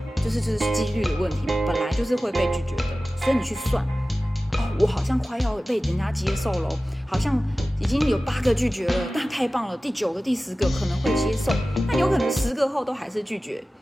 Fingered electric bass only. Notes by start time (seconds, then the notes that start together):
0.17 G#1
0.61 G1
1.04 F1
1.31 G1
1.48 G#1
2.35 F1
2.79 F1
3.66 C2
4.10 G#1
4.53 G1
4.79 A#1
4.96 C2
5.84 D2
6.27 C2
7.15 G#1
7.58 G1
8.01 F1
8.28 G1
8.45 G#1
10.63 C2
11.07 G#1
11.50 G1
11.77 A#1
11.94 C2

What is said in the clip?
就是就是几率的问题嘛，本来就是会被拒绝的，所以你去算，哦，我好像快要被人家接受了，好像。已经有八个拒绝了，那太棒了。第九个、第十个可能会接受，那有可能十个后都还是拒绝，